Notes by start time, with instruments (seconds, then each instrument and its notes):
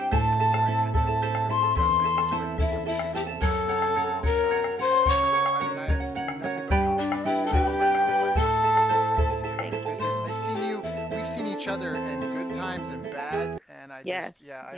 Already playing: nylon-string guitar C4 E4 G4, quena G5
0.00 charango E4 G5
0.11 nylon-string guitar A2, charango E4 A4 C5 E5 A5, quena A5, bombo low
0.39 charango E4 A4 E5 A5, bombo rim
0.52 charango E4 A4 A5, bombo rim
0.66 nylon-string guitar C4 E4 A4, charango E4 A4 E5 A5
0.94 nylon-string guitar C4 E4 A4, charango E4 A4 E5 A5, quena A5, bombo low
1.07 charango E4 A4 A5
1.22 charango E4 A4 C5 E5 A5
1.35 bombo rim
1.49 nylon-string guitar C4 E4 A4, charango E4 A4 E5 A5, quena C6, bombo rim
1.62 charango E4 A4 A5
1.76 nylon-string guitar E2, charango E4 A4 E5 A5, quena C6, bombo rim, bombo low
2.04 charango E4 A4 E5 A5
2.17 charango E4 A4 A5, bombo rim
2.31 nylon-string guitar C4 E4 A4, charango E4 A4 C5 E5 A5
2.46 bombo rim
2.58 nylon-string guitar C4 E4 A4, charango E4 A4 E5 A5, pan flute E4, quena E5, bombo rim, bombo low
2.72 charango E4 A4 A5, bombo rim
2.85 charango E4 A4 E5 A5, pan flute E4, quena E5
2.99 bombo rim
3.13 nylon-string guitar C4 E4 A4, charango E4 A4 E5 A5, pan flute G4, quena G5
3.27 charango E4 A4 A5
3.40 nylon-string guitar F#2, pan flute A4, charango A#4 C#5 F#5, quena A5, bombo low
3.68 charango A#4 C#5 F#5, bombo rim
3.81 charango C#5 F#5, bombo rim
3.95 nylon-string guitar C#4 F#4 A#4, charango A#4 C#5 F#5
4.23 nylon-string guitar C#4 F#4 A#4, charango A#4 C#5 F#5, pan flute A#4, quena A#5, bombo low
4.37 charango C#5 F#5
4.51 charango A#4 C#5 F#5
4.64 bombo rim
4.78 nylon-string guitar C#4 F#4 A#4, charango A#4 C#5 F#5, pan flute C5, quena C6, bombo rim
4.92 charango C#5 F#5
5.05 nylon-string guitar C#3, charango A#4 C#5 F#5, pan flute C#5, quena C#6, bombo low
5.32 charango A#4 C#5 F#5, bombo rim
5.46 charango C#5 F#5, bombo rim
5.60 nylon-string guitar C#4 F#4 A#4, charango A#4 C#5 F#5
5.88 nylon-string guitar C#4 F#4 A#4, charango A#4 C#5 F#5, bombo low
6.00 charango C#5 F#5
6.15 charango A#4 C#5 F#5, nylon-string guitar F#5
6.28 bombo rim
6.42 nylon-string guitar C#4 F#4 A#4 C#5, charango A#4 C#5 F#5, bombo rim
6.57 charango C#5 F#5
6.70 nylon-string guitar G2, charango G4 B4 D5 G5 B5, bombo low
6.97 pan flute D4, charango B4 D5 G5 B5, quena D5, bombo rim
7.12 charango B4 D5 B5, bombo rim
7.24 nylon-string guitar D4 G4 B4, pan flute E4, charango B4 D5 G5 B5, quena E5
7.46 pan flute A4, quena A5
7.51 nylon-string guitar D4 G4 B4, pan flute F#4, charango B4 D5 G5 B5, quena F#5, bombo low
7.64 pan flute G4, charango D5 B5, quena G5
7.68 charango B4
7.81 charango G4 B4 D5 G5 B5
7.95 bombo rim
8.07 nylon-string guitar D4 G4 B4, charango B4 D5 G5 B5, bombo rim
8.21 charango B4 D5 B5
8.35 nylon-string guitar A2, charango E4 A4 E5 A5, pan flute A4, quena A5, bombo low
8.63 charango E4 A4 E5 A5
8.76 charango E4 A4 A5, bombo rim
8.89 charango E4 A4 C5 E5 A5, nylon-string guitar E4 A4 C5
9.16 nylon-string guitar E4 A4 C5, charango E4 A4 E5 A5, bombo low
9.30 charango E4 A4 A5
9.44 charango E4 A4 E5 A5
9.59 bombo rim
9.72 nylon-string guitar E4 A4 C5, charango E4 A4 E5 A5
9.85 charango E4 A4 A5
9.99 nylon-string guitar A2, charango E4 A4 C5 E5 A5, pan flute C5, quena C6
10.26 nylon-string guitar C4 E4 A4, charango E4 A4 E5 A5, pan flute A4, quena A5
10.42 charango E4 A4 A5
10.55 nylon-string guitar C4 E4 A4, charango E4 A4 E5 A5, pan flute G4, quena G5
10.83 nylon-string guitar E2, pan flute E4, charango E4 A4 E5 A5, quena E5
10.97 charango E4 A4 A5
11.10 nylon-string guitar C4 E4 A4, pan flute E4, charango E4 A4 C5 E5 A5, quena E5
11.37 nylon-string guitar C4 E4 A4, pan flute D4, charango E4 A4 E5 A5, quena D5
11.52 charango E4 A4 A5
11.65 nylon-string guitar E2, pan flute C4, charango E4 A4 E5 A5, quena C5
11.92 nylon-string guitar C4 E4 A4, charango E4 A4 E5 A5
12.08 charango E4 A4 A5
12.21 nylon-string guitar C4 E4 A4, charango E4 A4 C5 E5 A5
12.49 nylon-string guitar E2, charango E4 A4 E5 A5
12.63 charango E4 A4 A5
12.76 nylon-string guitar C4 E4 A4, charango E4 A4 E5 A5
13.03 nylon-string guitar C4 E4 A4, charango E4 A4 E5 A5
13.18 charango E4 A4 A5
13.30 nylon-string guitar E2, charango E4 G#4 B4 E5 G#5